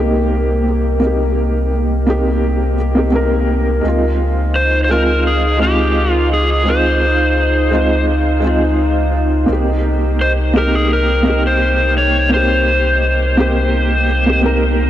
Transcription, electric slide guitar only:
0, 0, Header, 1, 2, 480
1, 0, Start_track
1, 0, Tempo, 705882
1, 695, Time_signature, 4, 2, 24, 8
1, 10128, End_track
2, 0, Start_track
2, 0, Title_t, "Electric slide guitar"
2, 0, Program_c, 0, 29
2, 3098, Note_on_c, 0, 72, 92
2, 3285, Note_off_c, 0, 72, 0
2, 3293, Note_on_c, 0, 72, 65
2, 3337, Note_off_c, 0, 72, 0
2, 3339, Note_on_c, 0, 70, 87
2, 3560, Note_off_c, 0, 70, 0
2, 3584, Note_on_c, 0, 68, 88
2, 3822, Note_off_c, 0, 68, 0
2, 3824, Note_on_c, 0, 67, 87
2, 4158, Note_off_c, 0, 67, 0
2, 4158, Note_on_c, 0, 65, 87
2, 4272, Note_off_c, 0, 65, 0
2, 4308, Note_on_c, 0, 68, 79
2, 4548, Note_off_c, 0, 68, 0
2, 4548, Note_on_c, 0, 72, 92
2, 5474, Note_off_c, 0, 72, 0
2, 6945, Note_on_c, 0, 72, 86
2, 7008, Note_off_c, 0, 72, 0
2, 7192, Note_on_c, 0, 70, 86
2, 7301, Note_off_c, 0, 70, 0
2, 7310, Note_on_c, 0, 68, 76
2, 7412, Note_off_c, 0, 68, 0
2, 7433, Note_on_c, 0, 70, 91
2, 7796, Note_off_c, 0, 70, 0
2, 7799, Note_on_c, 0, 72, 94
2, 8120, Note_off_c, 0, 72, 0
2, 8145, Note_on_c, 0, 73, 100
2, 8387, Note_off_c, 0, 73, 0
2, 8390, Note_on_c, 0, 72, 91
2, 9795, Note_off_c, 0, 72, 0
2, 10128, End_track
0, 0, End_of_file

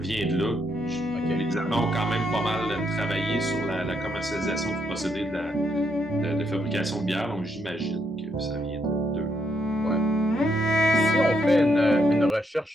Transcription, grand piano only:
0, 0, Header, 1, 2, 480
1, 0, Start_track
1, 0, Key_signature, 2, "major"
1, 0, Tempo, 967742
1, 351, Tempo, 1032702
1, 1311, Tempo, 1081081
1, 1791, Time_signature, 4, 2, 24, 8
1, 1791, Tempo, 1147228
1, 2271, Tempo, 1107011
1, 3711, Tempo, 1010101
1, 4191, Tempo, 1081081
1, 4671, Tempo, 988468
1, 5588, End_track
2, 0, Start_track
2, 0, Title_t, "Grand piano"
2, 0, Program_c, 0, 0
2, 0, Control_c, 0, 64, 127
2, 0, Note_on_c, 0, 31, 43
2, 101, Note_off_c, 0, 31, 0
2, 107, Note_on_c, 0, 52, 36
2, 107, Note_on_c, 0, 55, 36
2, 110, Note_on_c, 0, 59, 34
2, 574, Note_off_c, 0, 52, 0
2, 575, Note_off_c, 0, 55, 0
2, 576, Note_off_c, 0, 59, 0
2, 590, Note_on_c, 0, 52, 33
2, 592, Note_on_c, 0, 55, 29
2, 594, Note_on_c, 0, 59, 37
2, 820, Note_off_c, 0, 52, 0
2, 822, Note_off_c, 0, 55, 0
2, 823, Note_off_c, 0, 59, 0
2, 833, Note_on_c, 0, 33, 49
2, 848, Control_c, 0, 64, 0
2, 931, Control_c, 0, 64, 127
2, 1065, Note_off_c, 0, 33, 0
2, 1070, Note_on_c, 0, 54, 27
2, 1074, Note_on_c, 0, 62, 31
2, 1289, Note_off_c, 0, 54, 0
2, 1291, Note_off_c, 0, 62, 0
2, 1303, Note_on_c, 0, 33, 36
2, 1318, Control_c, 0, 64, 0
2, 1406, Control_c, 0, 64, 127
2, 1533, Note_off_c, 0, 33, 0
2, 1538, Note_on_c, 0, 55, 33
2, 1540, Note_on_c, 0, 59, 32
2, 1541, Note_on_c, 0, 61, 36
2, 1770, Note_off_c, 0, 55, 0
2, 1771, Note_off_c, 0, 59, 0
2, 1772, Note_off_c, 0, 61, 0
2, 1785, Note_on_c, 0, 38, 34
2, 1798, Control_c, 0, 64, 0
2, 1881, Control_c, 0, 64, 127
2, 2022, Note_off_c, 0, 38, 0
2, 2026, Note_on_c, 0, 54, 31
2, 2029, Note_on_c, 0, 62, 30
2, 2030, Note_on_c, 0, 57, 28
2, 2491, Note_off_c, 0, 54, 0
2, 2493, Note_off_c, 0, 57, 0
2, 2493, Note_off_c, 0, 62, 0
2, 2504, Note_on_c, 0, 54, 27
2, 2506, Note_on_c, 0, 57, 29
2, 2507, Note_on_c, 0, 62, 29
2, 2727, Note_off_c, 0, 54, 0
2, 2729, Note_off_c, 0, 57, 0
2, 2729, Note_off_c, 0, 62, 0
2, 2742, Note_on_c, 0, 45, 37
2, 2978, Note_off_c, 0, 45, 0
2, 2988, Note_on_c, 0, 54, 26
2, 2991, Note_on_c, 0, 62, 31
2, 2992, Note_on_c, 0, 57, 26
2, 3460, Note_off_c, 0, 54, 0
2, 3462, Note_off_c, 0, 57, 0
2, 3462, Note_off_c, 0, 62, 0
2, 3481, Note_on_c, 0, 54, 31
2, 3484, Note_on_c, 0, 57, 30
2, 3485, Note_on_c, 0, 62, 33
2, 3695, Note_off_c, 0, 54, 0
2, 3696, Note_off_c, 0, 57, 0
2, 3697, Note_off_c, 0, 62, 0
2, 3716, Note_on_c, 0, 38, 50
2, 3718, Control_c, 0, 64, 0
2, 3808, Control_c, 0, 64, 127
2, 3945, Note_off_c, 0, 38, 0
2, 3954, Note_on_c, 0, 54, 40
2, 3955, Note_on_c, 0, 57, 45
2, 3957, Note_on_c, 0, 62, 49
2, 4413, Note_off_c, 0, 54, 0
2, 4414, Note_off_c, 0, 57, 0
2, 4415, Note_off_c, 0, 62, 0
2, 4436, Note_on_c, 0, 54, 39
2, 4439, Note_on_c, 0, 57, 40
2, 4440, Note_on_c, 0, 62, 43
2, 4656, Note_off_c, 0, 54, 0
2, 4657, Note_off_c, 0, 57, 0
2, 4658, Note_off_c, 0, 62, 0
2, 4674, Note_on_c, 0, 45, 58
2, 4911, Note_off_c, 0, 45, 0
2, 4921, Note_on_c, 0, 54, 39
2, 4924, Note_on_c, 0, 57, 42
2, 4924, Note_on_c, 0, 62, 46
2, 5374, Note_off_c, 0, 54, 0
2, 5375, Note_off_c, 0, 62, 0
2, 5376, Note_off_c, 0, 57, 0
2, 5393, Note_on_c, 0, 54, 49
2, 5395, Note_on_c, 0, 57, 46
2, 5396, Note_on_c, 0, 62, 48
2, 5588, Note_off_c, 0, 54, 0
2, 5588, Note_off_c, 0, 57, 0
2, 5588, Note_off_c, 0, 62, 0
2, 5588, End_track
0, 0, End_of_file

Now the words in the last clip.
vient de là. Les Allemands ont quand même pas mal travaillé sur la, la commercialisation du procédé de, la, de, de fabrication de bière, donc j'imagine que ça vient de d'eux. Ouais si on fait une, une recherche